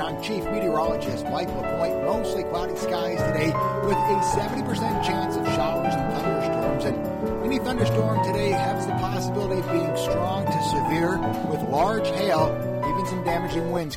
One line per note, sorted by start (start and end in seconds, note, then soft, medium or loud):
0.00 0.84 A2 medium
0.00 0.91 E3 soft
0.00 0.68 A3 soft
0.00 0.48 C#4 soft
0.00 0.08 E4 medium
0.00 0.29 A4 medium
0.00 0.91 C#5 medium
0.00 0.47 F#5 medium
0.00 0.91 G#5 medium
0.00 0.91 A5 medium
0.08 0.40 E4 soft
0.29 0.61 A4 soft
0.45 0.80 C#4 soft
0.45 0.87 E5 medium
0.68 0.88 A3 soft
0.84 3.13 D2 medium
0.84 1.26 D5 medium
1.07 1.39 A2 soft
1.25 1.58 F#3 soft
1.25 1.65 F#5 medium
1.46 1.77 A3 medium
1.63 1.96 C#4 medium
1.63 2.03 E5 medium
1.85 2.16 F#4 medium
2.02 2.35 A4 medium
2.02 2.80 D5 medium
2.24 2.54 F#4 medium
2.43 2.73 A4 medium
2.61 2.92 F#4 medium
2.79 3.11 A3 medium
2.79 3.17 C#5 medium
2.99 3.18 F#3 medium
3.16 4.30 C2 medium
3.16 3.55 D#5 loud
3.37 3.67 C3 medium
3.54 3.87 F#3 medium
3.54 3.93 C6 loud
3.75 4.06 G#3 medium
3.92 4.25 D#4 medium
3.92 4.32 A5 loud
4.14 4.33 F#4 medium
4.31 5.45 C#2 medium
4.31 4.77 G#5 medium
4.52 4.83 G#2 medium
4.71 5.02 E3 medium
4.78 4.86 A5 medium
4.86 5.21 G#3 medium
4.86 4.94 G#5 medium
4.94 5.02 F#5 medium
5.00 5.09 G#5 medium
5.06 5.40 E4 medium
5.06 5.47 F#5 loud
5.28 5.48 G#3 medium
5.45 6.61 C#2 medium
5.45 5.86 E5 loud
5.67 5.99 C#3 medium
5.84 6.18 E3 medium
5.84 6.25 G5 loud
6.06 6.38 A3 medium
6.24 6.57 G4 medium
6.24 6.64 E5 loud
6.45 6.65 E4 medium
6.63 7.76 D2 medium
6.63 7.41 D5 loud
6.84 7.15 A2 medium
7.03 7.34 F#3 medium
7.21 7.53 A3 medium
7.41 7.72 F#4 medium
7.60 7.79 A3 medium
7.77 8.89 A#2 medium
7.77 8.16 C#5 loud
7.98 8.28 E3 medium
8.15 8.47 F#3 medium
8.15 8.54 A#5 loud
8.34 8.65 C#4 medium
8.52 8.85 E4 medium
8.52 8.91 G5 loud
8.73 8.92 F#4 medium
8.90 10.05 B2 medium
8.90 9.68 F#5 medium
9.12 9.42 F#3 medium
9.31 9.62 B3 medium
9.50 9.81 D4 medium
9.68 10.01 F#4 medium
9.68 10.08 E5 medium
9.88 10.08 B4 medium
10.07 11.21 G#2 medium
10.07 10.47 D5 loud
10.29 10.60 D3 medium
10.46 10.79 E3 medium
10.46 10.85 A5 loud
10.68 10.98 B3 medium
10.85 11.17 E4 medium
10.85 11.23 G#5 medium
11.05 11.24 B3 medium
11.22 12.38 A2 medium
11.22 12.00 F#5 loud
11.43 11.74 E3 soft
11.61 11.92 A3 soft
11.81 12.12 C#4 medium
11.97 12.32 E4 medium
11.97 12.40 C#5 medium
12.20 12.41 A4 medium
12.37 13.78 B2 medium
12.37 12.83 D5 loud
12.62 12.97 F#3 soft
12.82 13.20 B3 soft
12.82 13.28 B5 medium
13.06 13.42 D4 soft
13.27 13.65 F#4 medium
13.27 13.72 G#5 medium
13.52 13.78 B4 medium
13.74 13.78 F#4 soft
13.74 13.78 F#5 medium